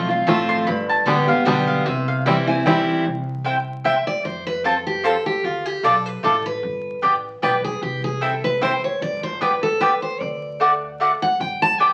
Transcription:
0.00 0.22 B1 medium
0.00 0.24 F2 medium
0.09 0.27 C4 medium
0.09 0.27 F4 medium
0.27 0.61 A1 loud
0.27 0.65 F3 medium
0.27 0.65 A3 loud
0.27 0.38 A3 medium
0.27 0.66 C4 medium
0.27 0.38 C4 medium
0.27 0.66 F4 loud
0.27 0.38 F4 medium
0.27 0.48 A5 medium
0.49 0.66 C6 loud
0.67 0.97 G1 loud
0.67 1.43 G2 loud
0.67 0.88 B5 loud
0.89 1.07 A5 loud
1.06 1.40 A1 medium
1.06 1.27 D3 medium
1.06 1.27 G3 loud
1.06 1.17 G3 medium
1.06 1.28 B3 medium
1.06 1.17 B3 medium
1.06 1.17 D4 medium
1.06 1.26 G4 loud
1.06 1.28 G5 medium
1.27 1.45 B3 medium
1.27 1.45 G4 medium
1.27 1.46 F5 medium
1.45 1.80 B1 medium
1.45 1.84 D3 loud
1.45 1.84 G3 medium
1.45 1.56 G3 medium
1.45 1.84 B3 loud
1.45 1.57 B3 medium
1.45 1.57 D4 medium
1.45 1.85 G4 loud
1.45 1.67 G5 loud
1.67 1.85 F5 medium
1.86 2.77 C2 loud
1.86 2.62 C3 medium
1.86 2.07 E5 medium
2.08 2.26 F5 loud
2.26 2.47 E3 loud
2.26 2.47 G3 medium
2.26 2.36 G3 medium
2.26 2.47 C4 loud
2.26 2.36 C4 medium
2.26 2.46 E4 loud
2.26 2.36 E4 medium
2.26 2.47 G5 medium
2.47 2.66 C4 medium
2.47 2.65 E4 medium
2.47 2.65 G#5 loud
2.66 3.04 E3 loud
2.66 3.04 G3 loud
2.66 2.76 G3 medium
2.66 2.76 C4 medium
2.66 3.04 C4 loud
2.66 3.05 E4 loud
2.66 2.76 E4 medium
2.66 2.94 G5 medium
3.05 3.96 C2 medium
3.45 3.55 C4 medium
3.45 3.55 E4 medium
3.45 3.55 C5 medium
3.45 3.55 G5 loud
3.84 3.94 C4 medium
3.84 3.95 E4 medium
3.84 3.95 C5 loud
3.84 4.06 E5 medium
3.84 3.95 G5 loud
4.07 4.24 D5 medium
4.25 5.15 F2 medium
4.25 4.46 C5 medium
4.47 4.64 B4 loud
4.64 4.74 C4 medium
4.64 4.74 F4 medium
4.64 4.86 A4 medium
4.64 4.75 C5 medium
4.64 4.75 A5 loud
4.87 5.05 G4 medium
5.04 5.14 C4 medium
5.04 5.14 F4 loud
5.04 5.26 A4 loud
5.04 5.14 C5 loud
5.04 5.14 A5 loud
5.26 5.44 G4 medium
5.44 5.74 D2 loud
5.44 5.66 F4 medium
5.66 5.84 G4 medium
5.83 6.17 B1 medium
5.83 5.93 A3 medium
5.83 5.94 F4 loud
5.83 6.06 A4 medium
5.83 5.94 D5 loud
5.83 5.94 A5 loud
6.06 6.23 B4 loud
6.23 6.57 A1 loud
6.23 6.33 A3 medium
6.23 6.33 F4 medium
6.23 6.45 A4 medium
6.23 6.34 D5 loud
6.23 6.34 A5 loud
6.46 6.99 B4 loud
6.63 6.93 G1 medium
7.02 7.37 A1 medium
7.02 7.12 B3 medium
7.02 7.13 G4 loud
7.02 7.13 D5 loud
7.02 7.13 G5 loud
7.42 7.76 B1 medium
7.42 7.52 B3 medium
7.42 7.52 G4 loud
7.42 7.64 B4 medium
7.42 7.53 D5 loud
7.42 7.53 G5 loud
7.64 7.82 G#4 medium
7.82 8.73 C2 medium
7.82 8.04 G4 medium
8.04 8.23 G#4 medium
8.21 8.32 C4 medium
8.21 8.32 E4 loud
8.21 8.43 A4 medium
8.21 8.32 C5 loud
8.21 8.32 G5 loud
8.44 8.62 B4 medium
8.61 8.71 C4 loud
8.61 8.72 E4 loud
8.61 8.72 C5 medium
8.61 8.83 C5 medium
8.61 8.72 G5 loud
8.84 9.01 C#5 medium
9.01 9.92 G1 medium
9.01 9.23 D5 loud
9.23 9.41 C5 medium
9.41 9.51 B3 loud
9.41 9.51 G4 medium
9.41 9.63 B4 medium
9.41 9.51 D5 loud
9.41 9.52 G5 loud
9.63 9.81 A4 loud
9.81 9.91 B3 medium
9.81 9.91 G4 loud
9.81 10.02 B4 loud
9.81 9.91 D5 medium
9.81 9.91 G5 loud
10.02 10.20 C5 medium
10.20 11.11 D2 loud
10.20 11.00 D5 medium
10.60 10.70 A3 medium
10.60 10.70 F#4 loud
10.60 10.71 D5 loud
10.60 10.71 F#5 loud
11.00 11.10 A3 medium
11.00 11.10 F#4 medium
11.00 11.10 D5 medium
11.00 11.11 F#5 loud
11.22 11.40 F#5 loud
11.40 11.93 G1 loud
11.40 11.62 G5 medium
11.62 11.80 A5 loud
11.80 11.90 B3 medium
11.80 11.90 G4 medium
11.80 11.90 D5 loud
11.80 11.93 G5 medium
11.80 11.90 G5 loud

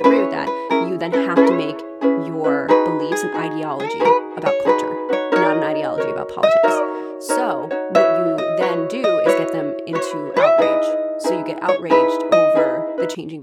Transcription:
0.04 0.70 C#4 medium
0.04 0.70 E4 medium
0.04 0.69 G#4 medium
0.04 0.74 B4 medium
0.04 0.21 C5 medium
0.21 0.46 C#5 medium
0.47 0.70 B4 medium
0.70 1.13 C#4 medium
0.70 1.12 E4 medium
0.70 1.12 G#4 medium
0.70 0.82 A#4 medium
1.12 1.35 C#4 soft
1.12 1.36 E4 soft
1.12 1.20 G#4 medium
1.12 1.36 B4 soft
1.36 2.01 C#4 medium
1.36 2.02 E4 medium
1.36 2.01 G#4 medium
1.36 2.04 B4 medium
1.36 2.41 C#5 medium
2.01 2.45 C#4 medium
2.01 2.44 E4 medium
2.01 2.44 G#4 medium
2.01 2.43 B4 medium
2.44 2.69 C#4 soft
2.44 2.69 E4 soft
2.44 2.68 B4 soft
2.68 3.34 D#4 medium
2.68 3.35 F#4 medium
2.68 3.33 G#4 medium
2.68 4.01 B4 medium
2.68 3.13 B4 medium
3.12 3.79 G#4 medium
3.34 4.00 D#4 medium
3.34 4.01 F#4 medium
3.34 3.99 G#4 medium
3.80 4.03 A#4 medium
4.00 4.66 D#4 medium
4.00 4.66 F#4 medium
4.00 4.64 G#4 medium
4.00 4.67 B4 medium
4.05 4.16 B4 medium
4.46 4.69 C#5 medium
4.65 5.08 D#4 medium
4.65 5.08 F#4 medium
4.65 5.08 G#4 medium
4.65 5.08 B4 medium
4.69 5.11 B4 medium
5.09 5.31 D#4 soft
5.09 5.31 F#4 soft
5.09 5.32 B4 soft
5.09 5.35 C#5 medium
5.32 5.98 D#4 medium
5.32 5.97 F#4 medium
5.32 5.97 A#4 medium
5.32 6.00 C#5 medium
5.36 5.53 D5 loud
5.53 6.43 D#5 loud
5.98 6.63 F#4 medium
5.98 6.62 A#4 medium
5.98 6.63 C#5 medium
6.43 6.66 E5 medium
6.63 7.28 D#4 medium
6.63 7.30 F#4 medium
6.63 7.28 A#4 medium
6.63 7.30 C#5 medium
6.68 7.70 C#5 medium
7.29 7.72 D#4 medium
7.29 7.70 F#4 medium
7.29 7.71 A#4 medium
7.29 7.69 C#5 medium
7.71 7.96 D#4 soft
7.71 7.95 F#4 soft
7.71 7.95 C#5 soft
7.95 8.61 E4 medium
7.95 8.60 F#4 medium
7.95 8.60 B4 medium
7.95 8.61 C#5 medium
7.95 8.38 E5 loud
8.38 8.62 D#5 medium
8.61 9.26 E4 medium
8.61 9.26 F#4 medium
8.61 9.25 B4 medium
8.61 9.03 C#5 medium
8.61 9.26 C#5 medium
9.04 9.28 D#5 medium
9.26 9.93 E4 medium
9.26 9.93 F#4 medium
9.26 9.92 B4 medium
9.26 9.93 C#5 medium
9.26 9.95 C#5 medium
9.93 10.35 E4 medium
9.93 10.34 F#4 medium
9.93 10.34 B4 medium
9.93 10.36 B4 medium
9.93 10.33 C#5 medium
10.34 10.57 E4 soft
10.34 10.58 F#4 soft
10.34 10.58 C#5 soft
10.34 10.60 E5 medium
10.58 11.23 D#4 medium
10.58 11.25 E4 medium
10.58 11.23 G#4 medium
10.58 11.25 B4 medium
10.58 11.22 D#5 medium
11.24 11.89 D#4 medium
11.24 11.90 E4 medium
11.24 11.88 G#4 medium
11.24 11.90 B4 medium
11.68 11.75 C#5 medium
11.90 12.55 D#4 medium
11.90 12.56 E4 medium
11.90 12.54 G#4 medium
11.90 12.56 B4 medium
11.90 12.32 B4 medium
12.32 12.94 D#5 medium
12.55 12.98 D#4 medium
12.55 12.98 E4 medium
12.55 12.97 G#4 medium
12.55 12.97 B4 medium
12.98 13.15 D#4 soft
12.98 13.15 E4 soft
12.98 13.15 B4 soft

